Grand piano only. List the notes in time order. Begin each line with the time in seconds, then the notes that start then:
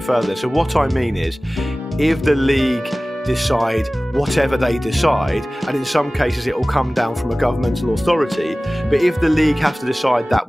Already playing: A2 F#3 C#4 B4
1.56 C3 G3 D4 A#4 A#5
1.65 D#4
1.91 D#5
2.21 B2 F#3
2.25 D4 A4
4.26 C3 A3 D#4 F#4
4.92 C#3 B3
4.96 D4 F4
6.63 B5
6.97 D4 G#4 G#5
7.16 F4 B4 F5
7.31 D4 G#4 F5
7.50 B3 F4
7.61 A2 F#3
7.65 C4 B4
7.72 C#4
10.31 A2 F#3
10.35 C#4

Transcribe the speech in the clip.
further. So what I mean is, if the league decide whatever they decide, and in some cases it will come down from a governmental authority. But if the league has to decide that